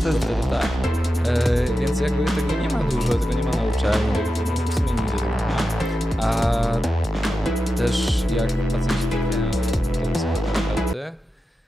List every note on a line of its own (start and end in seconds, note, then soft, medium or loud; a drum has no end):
0.00 0.20 A1 loud
0.00 6.42 A4 medium
0.00 closed hi-hat medium
0.00 sub drop medium
0.11 closed hi-hat soft
0.22 0.41 A1 loud
0.22 closed hi-hat medium
0.27 7.02 B5 medium
0.42 0.82 C2 medium
0.42 closed hi-hat medium
0.53 snare soft
0.63 snare loud
0.63 clap medium
0.63 closed hi-hat medium
0.84 1.65 E2 loud
0.84 0.94 E4 loud
0.84 0.94 A4 medium
0.84 0.94 C5 loud
0.84 closed hi-hat medium
0.94 shaker soft
1.04 closed hi-hat medium
1.15 shaker medium
1.25 open hi-hat medium
1.36 closed hi-hat medium
1.41 closed hi-hat medium
1.46 kick loud
1.46 closed hi-hat medium
1.56 shaker medium
1.66 2.47 B1 loud
1.66 closed hi-hat medium
1.77 closed hi-hat soft
1.87 closed hi-hat medium
2.08 closed hi-hat medium
2.29 snare loud
2.29 clap medium
2.29 closed hi-hat medium
2.39 shaker medium
2.49 2.89 A1 loud
2.49 2.60 E4 medium
2.49 2.60 A4 medium
2.49 2.60 C5 loud
2.49 closed hi-hat medium
2.70 closed hi-hat medium
2.91 3.10 E1 medium
2.91 open hi-hat medium
3.01 closed hi-hat medium
3.01 shaker medium
3.06 closed hi-hat medium
3.11 3.51 A1 loud
3.11 kick loud
3.11 closed hi-hat medium
3.22 shaker medium
3.32 closed hi-hat soft
3.42 closed hi-hat soft
3.53 3.72 A1 loud
3.53 closed hi-hat medium
3.73 4.13 C2 medium
3.73 closed hi-hat medium
3.84 snare soft
3.94 snare loud
3.94 clap medium
3.94 closed hi-hat medium
4.15 4.96 E2 loud
4.15 4.25 E4 medium
4.15 4.25 A4 medium
4.15 4.25 C5 loud
4.15 closed hi-hat soft
4.25 shaker medium
4.35 closed hi-hat medium
4.46 shaker medium
4.56 open hi-hat medium
4.67 closed hi-hat soft
4.72 closed hi-hat medium
4.77 kick loud
4.77 closed hi-hat medium
4.87 shaker medium
4.97 5.37 B1 loud
4.97 closed hi-hat medium
5.08 closed hi-hat soft
5.18 closed hi-hat medium
5.39 5.79 A1 loud
5.39 closed hi-hat soft
5.49 snare soft
5.59 snare loud
5.59 clap medium
5.59 closed hi-hat medium
5.70 shaker medium
5.80 6.20 A1 loud
5.80 5.91 E4 medium
5.80 5.91 A4 medium
5.80 5.91 C5 loud
5.80 closed hi-hat soft
6.01 closed hi-hat medium
6.11 kick medium
6.11 closed hi-hat soft
6.22 6.41 A1 loud
6.22 open hi-hat medium
6.32 closed hi-hat soft
6.32 shaker medium
6.37 closed hi-hat medium
6.42 6.82 E1 loud
6.42 10.93 E4 medium
6.42 kick loud
6.42 closed hi-hat medium
6.53 shaker medium
6.63 10.93 B4 medium
6.63 closed hi-hat medium
6.73 closed hi-hat soft
6.84 7.03 E2 medium
6.84 closed hi-hat medium
7.04 7.44 G#1 loud
7.04 closed hi-hat medium
7.15 snare soft
7.25 snare loud
7.25 clap medium
7.25 closed hi-hat medium
7.46 8.27 B1 loud
7.46 7.56 E4 medium
7.46 7.56 G#4 medium
7.46 7.56 B4 loud
7.46 closed hi-hat soft
7.56 shaker medium
7.66 closed hi-hat medium
7.77 shaker medium
7.87 open hi-hat medium
7.98 closed hi-hat soft
8.03 closed hi-hat medium
8.08 kick loud
8.08 closed hi-hat medium
8.18 shaker medium
8.28 9.10 F1 loud
8.28 closed hi-hat soft
8.39 closed hi-hat soft
8.49 closed hi-hat medium
8.70 closed hi-hat medium
8.91 snare loud
8.91 clap medium
8.91 closed hi-hat medium
9.01 shaker medium
9.11 9.51 E1 loud
9.11 9.22 E4 medium
9.11 9.22 G#4 medium
9.11 9.22 B4 loud
9.11 closed hi-hat medium
9.32 closed hi-hat medium
9.53 9.72 B1 loud
9.53 open hi-hat loud
9.63 closed hi-hat medium
9.63 shaker medium
9.68 closed hi-hat medium
9.73 10.13 E1 loud
9.73 kick loud
9.73 closed hi-hat medium
9.84 shaker medium
9.94 closed hi-hat medium
10.04 closed hi-hat soft
10.15 10.34 E2 loud
10.15 closed hi-hat medium
10.35 10.75 G#1 loud
10.35 closed hi-hat medium
10.46 snare soft
10.56 snare loud
10.56 clap medium
10.56 closed hi-hat medium
10.77 10.93 B1 loud
10.77 10.87 E4 loud
10.77 10.87 G#4 medium
10.77 10.87 B4 loud
10.77 closed hi-hat medium
10.87 shaker medium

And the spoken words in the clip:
to jest? To wtedy tak. E, więc jakby tego nie ma dużo, tego nie ma na uczelni, tego, tego no w sumie nigdzie tego nie ma. A też jak pacjenci trafiają do psychoterapeuty,